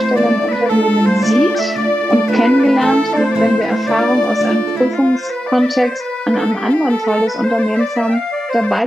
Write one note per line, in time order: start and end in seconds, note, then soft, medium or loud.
0.00 0.16 A3 medium
0.00 0.16 C4 medium
0.00 0.17 E4 medium
0.00 0.17 A4 medium
0.00 0.13 C5 loud
0.00 0.16 C5 medium
0.15 0.25 A2 medium
0.15 0.26 E3 medium
0.15 0.26 A3 medium
0.15 0.26 C4 medium
0.15 0.25 E4 medium
0.15 0.24 A4 medium
0.15 0.52 D5 loud
0.15 0.48 D5 medium
0.25 0.44 A3 soft
0.25 0.44 C4 soft
0.25 0.43 E4 medium
0.25 0.42 A4 medium
0.43 0.51 A3 soft
0.43 0.52 C4 soft
0.43 0.52 E4 medium
0.43 0.52 A4 medium
0.48 0.67 B4 loud
0.48 0.53 E5 medium
0.53 0.69 A3 medium
0.53 0.69 C4 medium
0.53 0.70 E4 medium
0.53 0.70 A4 medium
0.53 0.66 B4 medium
0.66 0.78 D3 medium
0.66 1.06 A4 loud
0.66 1.06 A4 medium
0.66 0.70 D5 medium
0.70 0.79 A3 medium
0.70 0.79 D4 medium
0.70 0.79 F4 medium
0.70 0.78 A4 medium
0.80 0.98 D4 soft
0.80 0.97 F4 soft
0.80 0.96 A4 medium
0.97 1.05 D4 soft
0.97 1.06 F4 soft
0.97 1.05 A4 medium
1.05 1.21 A3 medium
1.05 1.22 D4 medium
1.05 1.22 F4 medium
1.05 1.22 A4 medium
1.05 1.23 C5 loud
1.05 1.23 C5 medium
1.22 1.31 D3 medium
1.22 1.32 A3 medium
1.22 1.32 D4 medium
1.22 1.31 F4 medium
1.22 1.30 A4 medium
1.22 1.59 D5 loud
1.22 1.55 D5 loud
1.31 1.50 D4 soft
1.31 1.50 F4 soft
1.31 1.49 A4 medium
1.50 1.58 D4 medium
1.50 1.59 F4 medium
1.50 1.58 A4 medium
1.55 1.74 A3 medium
1.55 1.75 D4 medium
1.55 1.74 E5 loud
1.55 1.59 G5 medium
1.59 1.75 F4 medium
1.59 1.75 A4 medium
1.59 1.75 E5 medium
1.75 1.85 D3 medium
1.75 1.85 A3 medium
1.75 1.85 D4 medium
1.75 1.84 F4 medium
1.75 1.83 A4 medium
1.75 2.28 D5 medium
1.75 2.25 D5 loud
1.84 2.03 D4 soft
1.84 2.02 F4 soft
1.84 2.00 A4 medium
2.01 2.09 D4 soft
2.01 2.10 F4 medium
2.01 2.11 A4 medium
2.10 2.27 A3 medium
2.10 2.27 D4 medium
2.10 2.28 F4 medium
2.10 2.28 A4 medium
2.28 2.37 D3 medium
2.28 2.38 A3 medium
2.28 2.38 D4 medium
2.28 2.37 F4 medium
2.28 2.36 A4 medium
2.28 2.60 B4 medium
2.28 2.62 B4 loud
2.37 2.56 D4 soft
2.37 2.55 F4 soft
2.37 2.54 A4 medium
2.55 2.64 D4 medium
2.55 2.64 F4 soft
2.55 2.64 A4 medium
2.60 2.64 D5 medium
2.64 2.80 A3 medium
2.64 2.82 D4 medium
2.64 2.82 F4 medium
2.64 2.81 A4 medium
2.64 2.78 B4 medium
2.64 2.83 B4 loud
2.78 2.91 A2 medium
2.78 2.91 E3 medium
2.78 3.13 A4 medium
2.78 2.81 D5 medium
2.82 2.91 A3 medium
2.82 2.91 C4 medium
2.82 2.91 E4 medium
2.82 2.90 A4 medium
2.82 3.20 A4 loud
2.91 3.09 A3 soft
2.91 3.08 C4 soft
2.91 3.07 E4 soft
2.91 3.07 A4 medium
3.08 3.15 A3 soft
3.08 3.16 C4 soft
3.08 3.16 E4 medium
3.08 3.17 A4 medium
3.13 3.34 A3 medium
3.13 3.34 C4 medium
3.13 3.32 C5 medium
3.13 3.17 D5 medium
3.18 3.35 E4 medium
3.18 3.35 A4 medium
3.18 3.34 C5 loud
3.32 3.44 A2 medium
3.32 3.44 E3 medium
3.32 3.44 A3 medium
3.32 3.44 C4 medium
3.32 3.61 C5 medium
3.32 3.63 C5 loud
3.32 3.35 D5 medium
3.36 3.43 E4 medium
3.36 3.42 A4 medium
3.44 3.63 A3 soft
3.44 3.63 C4 soft
3.44 3.62 E4 medium
3.44 3.61 A4 medium
3.61 3.68 A3 soft
3.61 3.69 C4 soft
3.61 3.70 E4 medium
3.61 3.71 A4 medium
3.61 3.70 B4 medium
3.61 3.71 B4 medium
3.69 3.86 A3 medium
3.69 3.88 C4 medium
3.69 3.88 E4 medium
3.69 3.88 A4 medium
3.69 3.87 C5 medium
3.69 3.88 C5 medium
3.87 3.97 D3 medium
3.87 3.97 A3 medium
3.87 3.97 D4 medium
3.87 3.97 F4 medium
3.87 3.96 A4 medium
3.87 4.76 D5 medium
3.87 4.56 D5 loud
3.97 4.15 D4 soft
3.97 4.15 F4 soft
3.97 4.13 A4 medium
4.14 4.23 D4 soft
4.14 4.23 F4 soft
4.14 4.23 A4 medium
4.23 4.39 A3 medium
4.23 4.40 D4 medium
4.23 4.40 F4 medium
4.23 4.41 A4 medium
4.40 4.50 D3 medium
4.40 4.50 A3 medium
4.40 4.50 D4 loud
4.40 4.48 F4 medium
4.40 4.47 A4 medium
4.49 4.68 D4 soft
4.49 4.67 F4 medium
4.49 4.66 A4 medium
4.67 4.75 D4 medium
4.67 4.76 F4 medium
4.67 4.76 A4 medium
4.75 4.93 A3 medium
4.75 4.94 D4 medium
4.75 4.94 E4 medium
4.75 4.95 E4 medium
4.75 4.94 F4 medium
4.75 4.94 A4 medium
4.93 5.13 F4 loud
4.93 5.30 F4 medium
5.13 5.31 C5 medium
5.30 5.48 B4 loud
5.30 5.47 B4 medium
5.47 5.62 D5 medium
5.47 5.85 D5 medium
5.62 5.84 D5 medium
5.62 5.66 E5 medium
5.83 5.99 C5 medium
5.83 6.01 C5 medium
6.00 6.38 B4 medium
6.00 6.34 B4 medium
6.34 6.53 A4 loud
6.34 6.51 A4 medium
6.34 6.38 D5 medium
6.51 6.69 G4 medium
6.51 6.70 G4 medium
6.51 6.55 B4 medium
6.70 6.74 F4 medium
6.70 6.90 G4 medium
6.70 6.74 A4 medium
6.90 7.04 A4 medium
6.90 7.06 A4 medium
7.04 7.25 A4 loud
7.04 7.27 A4 medium
7.04 7.08 B4 medium
7.27 7.44 B4 medium
7.44 7.59 C5 loud
7.44 7.59 C5 medium
7.59 7.81 C5 loud
7.59 7.76 C5 medium
7.59 7.62 D5 medium
7.76 7.97 D5 medium
7.76 7.81 E5 medium
7.81 7.97 D5 medium
7.95 8.09 E5 loud
7.95 8.14 E5 medium
8.09 8.31 F5 loud
8.09 8.14 G5 medium
8.14 8.49 F5 medium
8.32 8.51 D5 loud
8.49 8.65 C5 loud
8.49 8.63 C5 medium
8.63 8.79 C5 loud
8.63 8.79 C5 medium
8.63 8.67 D5 medium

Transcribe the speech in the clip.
Stelle im Unternehmen sieht und kennengelernt hat, wenn wir Erfahrung aus einem Prüfungskontext an einem anderen Teil des Unternehmens haben, dabei